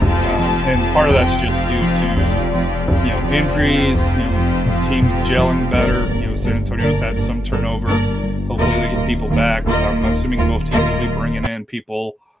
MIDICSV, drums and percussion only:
0, 0, Header, 1, 2, 480
1, 0, Start_track
1, 0, Key_signature, -2, "minor"
1, 0, Tempo, 714286
1, 16, Time_signature, 4, 2, 24, 8
1, 7706, End_track
2, 0, Start_track
2, 0, Title_t, "Taiko and cinematic ensemble drums"
2, 12, Note_on_c, 9, 41, 85
2, 80, Note_off_c, 9, 41, 0
2, 732, Note_on_c, 9, 41, 65
2, 799, Note_off_c, 9, 41, 0
2, 1456, Note_on_c, 9, 41, 72
2, 1523, Note_off_c, 9, 41, 0
2, 1935, Note_on_c, 9, 41, 78
2, 2003, Note_off_c, 9, 41, 0
2, 2654, Note_on_c, 9, 41, 62
2, 2721, Note_off_c, 9, 41, 0
2, 3132, Note_on_c, 9, 45, 65
2, 3199, Note_off_c, 9, 45, 0
2, 3374, Note_on_c, 9, 45, 74
2, 3441, Note_off_c, 9, 45, 0
2, 3613, Note_on_c, 9, 43, 69
2, 3681, Note_off_c, 9, 43, 0
2, 3855, Note_on_c, 9, 41, 42
2, 3923, Note_off_c, 9, 41, 0
2, 4576, Note_on_c, 9, 41, 27
2, 4644, Note_off_c, 9, 41, 0
2, 7706, End_track
0, 0, End_of_file